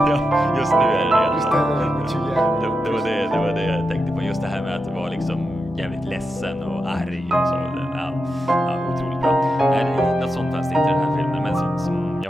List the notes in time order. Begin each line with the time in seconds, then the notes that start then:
Already playing: D2 D5 G5 B5 D6
0.21 A2
0.31 C5 F5 A5 C6
0.45 F3
0.71 A3 B4 E5 G5 B5
0.99 B3
1.11 E5 A5 C6 E6
1.26 A3
1.51 D2 D5 G5 B5 D6
1.80 A2
2.09 F3
2.36 A3 B4 E5 G5 B5
2.69 B3
3.01 A3
3.31 A1 A4 D5 F5 A5
3.63 E2
3.94 C3
4.23 G3
4.55 B3
4.86 G3
5.17 A1
5.46 E2
5.77 C3
6.07 G3
6.36 B3
6.66 G3
6.93 F2
7.31 C3 D#5 G#5 C6 D#6
7.73 C#3
8.12 C3
8.48 F3 C5 F5 G#5 C6
8.87 C3
9.23 C#3 A#4 D#5 G5 A#5
9.59 C3 G#4 C#5 F5 G#5
9.98 F2 G4 C5 D#5 G5
10.39 C3
10.75 D3 A#4 D#5 G5 A#5
11.13 C3
11.48 F2 C5 G5
11.55 D6 D#6
11.85 F3